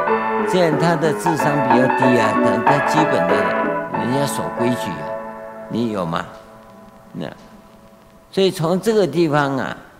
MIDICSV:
0, 0, Header, 1, 2, 480
1, 0, Start_track
1, 0, Key_signature, 3, "major"
1, 0, Tempo, 321716
1, 109, Time_signature, 4, 2, 24, 8
1, 12563, End_track
2, 0, Start_track
2, 0, Title_t, "Honky-tonk piano"
2, 0, Program_c, 0, 3
2, 97, Note_on_c, 0, 45, 79
2, 106, Note_on_c, 0, 81, 77
2, 121, Note_on_c, 0, 69, 56
2, 511, Note_off_c, 0, 45, 0
2, 574, Note_on_c, 0, 44, 69
2, 575, Note_on_c, 0, 56, 69
2, 941, Note_off_c, 0, 44, 0
2, 941, Note_off_c, 0, 56, 0
2, 1069, Note_on_c, 0, 42, 61
2, 1079, Note_on_c, 0, 54, 67
2, 1333, Note_off_c, 0, 81, 0
2, 1430, Note_off_c, 0, 42, 0
2, 1437, Note_off_c, 0, 54, 0
2, 1498, Note_off_c, 0, 69, 0
2, 1550, Note_on_c, 0, 44, 61
2, 1555, Note_on_c, 0, 56, 57
2, 1880, Note_on_c, 0, 80, 67
2, 1911, Note_off_c, 0, 44, 0
2, 1914, Note_off_c, 0, 56, 0
2, 2024, Note_off_c, 0, 80, 0
2, 2067, Note_on_c, 0, 45, 65
2, 2080, Note_on_c, 0, 81, 74
2, 2087, Note_on_c, 0, 73, 48
2, 2093, Note_on_c, 0, 61, 58
2, 2100, Note_on_c, 0, 76, 52
2, 2437, Note_off_c, 0, 45, 0
2, 2453, Note_off_c, 0, 61, 0
2, 2468, Note_off_c, 0, 81, 0
2, 2509, Note_off_c, 0, 73, 0
2, 2516, Note_off_c, 0, 76, 0
2, 2540, Note_on_c, 0, 80, 93
2, 2542, Note_on_c, 0, 47, 67
2, 2555, Note_on_c, 0, 62, 68
2, 2778, Note_off_c, 0, 80, 0
2, 2828, Note_on_c, 0, 81, 81
2, 2915, Note_off_c, 0, 47, 0
2, 2923, Note_off_c, 0, 62, 0
2, 2978, Note_off_c, 0, 81, 0
2, 3000, Note_on_c, 0, 49, 67
2, 3011, Note_on_c, 0, 81, 86
2, 3028, Note_on_c, 0, 76, 61
2, 3030, Note_on_c, 0, 73, 66
2, 3031, Note_on_c, 0, 64, 55
2, 3253, Note_off_c, 0, 81, 0
2, 3284, Note_off_c, 0, 76, 0
2, 3285, Note_off_c, 0, 73, 0
2, 3322, Note_on_c, 0, 85, 77
2, 3339, Note_on_c, 0, 76, 64
2, 3350, Note_on_c, 0, 81, 66
2, 3382, Note_off_c, 0, 49, 0
2, 3400, Note_off_c, 0, 64, 0
2, 3497, Note_on_c, 0, 47, 63
2, 3520, Note_on_c, 0, 62, 63
2, 3872, Note_off_c, 0, 47, 0
2, 3875, Note_off_c, 0, 85, 0
2, 3886, Note_off_c, 0, 62, 0
2, 3936, Note_off_c, 0, 76, 0
2, 3942, Note_off_c, 0, 81, 0
2, 3972, Note_on_c, 0, 45, 79
2, 3976, Note_on_c, 0, 33, 67
2, 3979, Note_on_c, 0, 80, 93
2, 4000, Note_on_c, 0, 74, 68
2, 4001, Note_on_c, 0, 76, 79
2, 4218, Note_off_c, 0, 80, 0
2, 4251, Note_off_c, 0, 74, 0
2, 4251, Note_off_c, 0, 76, 0
2, 4267, Note_on_c, 0, 81, 76
2, 4373, Note_off_c, 0, 45, 0
2, 4375, Note_off_c, 0, 33, 0
2, 4418, Note_off_c, 0, 81, 0
2, 4433, Note_on_c, 0, 52, 50
2, 4433, Note_on_c, 0, 56, 57
2, 4434, Note_on_c, 0, 80, 81
2, 4438, Note_on_c, 0, 62, 56
2, 4448, Note_on_c, 0, 74, 66
2, 4449, Note_on_c, 0, 76, 80
2, 4698, Note_off_c, 0, 52, 0
2, 4698, Note_off_c, 0, 56, 0
2, 4701, Note_off_c, 0, 62, 0
2, 4842, Note_off_c, 0, 80, 0
2, 4887, Note_off_c, 0, 76, 0
2, 4889, Note_off_c, 0, 74, 0
2, 4908, Note_on_c, 0, 33, 78
2, 4909, Note_on_c, 0, 76, 75
2, 4910, Note_on_c, 0, 45, 70
2, 4929, Note_on_c, 0, 71, 60
2, 4933, Note_on_c, 0, 68, 63
2, 5319, Note_off_c, 0, 33, 0
2, 5321, Note_off_c, 0, 45, 0
2, 5406, Note_on_c, 0, 52, 44
2, 5410, Note_on_c, 0, 56, 52
2, 5411, Note_on_c, 0, 62, 48
2, 5569, Note_off_c, 0, 76, 0
2, 5641, Note_off_c, 0, 71, 0
2, 5643, Note_off_c, 0, 68, 0
2, 5667, Note_off_c, 0, 52, 0
2, 5670, Note_off_c, 0, 56, 0
2, 5671, Note_off_c, 0, 62, 0
2, 5868, Note_on_c, 0, 52, 54
2, 5871, Note_on_c, 0, 45, 53
2, 5879, Note_on_c, 0, 81, 58
2, 6129, Control_c, 0, 64, 127
2, 6821, Note_on_c, 0, 73, 42
2, 6848, Note_on_c, 0, 76, 39
2, 6862, Note_off_c, 0, 81, 0
2, 6884, Note_on_c, 0, 81, 46
2, 10799, Note_off_c, 0, 52, 0
2, 10802, Note_off_c, 0, 45, 0
2, 11751, Note_off_c, 0, 73, 0
2, 11778, Note_off_c, 0, 76, 0
2, 11815, Note_off_c, 0, 81, 0
2, 12563, End_track
0, 0, End_of_file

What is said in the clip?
虽然他的智商比较低啊，但他基本的人家守规矩啊，你有吗？那所以从这个地方啊，